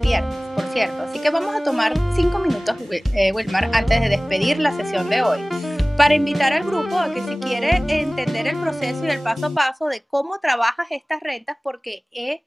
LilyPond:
<<
  \new Staff \with { instrumentName = "Tenor saxophone" } { \time 7/8 \key g \minor \tempo 4 = 109 c'4 c'4 d'4 ees'8 | f'4. r4. bes8 | c'16 bes16 c'16 d'16 c'16 ees'16 f'16 g'16 f'16 g'16 a'16 g'16 f'16 ees'16 | d'4 d'16 ees'16 f'16 a'16 g'16 ees'16 f'16 d'16 c'16 bes16 |
c'16 d'16 ees'16 f'16 d'16 ees'16 f'16 d'16 c'4 r8 | }
  \new Staff \with { instrumentName = "Tine electric piano" } { \time 7/8 \key g \minor r2. r8 | r2. r8 | <f c' a'>4 <f c' a'>4 <f c' a'>4 <f c' a'>8 | r8 <g f' bes'>4 <g f' bes'>4 <g f' bes'>4 |
<d c' f'>4 <d c' f'>4 <d c' f'>4 <d c' f'>8 | }
  \new Staff \with { instrumentName = "Upright bass" } { \clef bass \time 7/8 \key g \minor d,8 r2. | g,,8 r2. | f,,8 r2. | g,,8 r2. |
d,8 r2. | }
  \new DrumStaff \with { instrumentName = "Drums" } \drummode { \time 7/8 <hh bd>8 <hh sn>8 <hh sn>8 hh8 hh8 hh8 hh8 | <hh bd>8 <hh bd>8 <hh sn>8 hh8 <hh bd>8 hh16 sn16 toml16 tomfh16 | <hh bd>8 hh8 <hh sn>8 hh8 hh8 hh8 hh8 | <hh bd>8 hh8 <hh sn>8 hh8 hh8 hh8 hh8 |
<hh bd>8 hh8 <hh sn>8 hh8 hh8 hh8 hh8 | }
>>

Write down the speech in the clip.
viernes, por cierto. Así que vamos a tomar cinco minutos, eh, Wilmar, antes de despedir la sesión de hoy, para invitar al grupo a que si quiere entender el proceso y el paso a paso de cómo trabajas estas rentas, porque